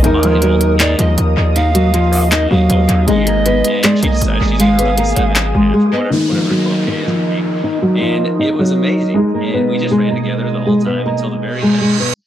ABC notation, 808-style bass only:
X:1
M:4/4
L:1/8
Q:1/4=158
K:Ebm
V:1 name="808-style bass" clef=bass
E,,4- E,, E,, E,, E,,- | E,,4- E,, E,, E,, E,, | A,,,3 z2 C,, A,,, A,,,- | A,,,3 A,,,2 A,,, z2 |
z8 | z8 | z8 | z8 |]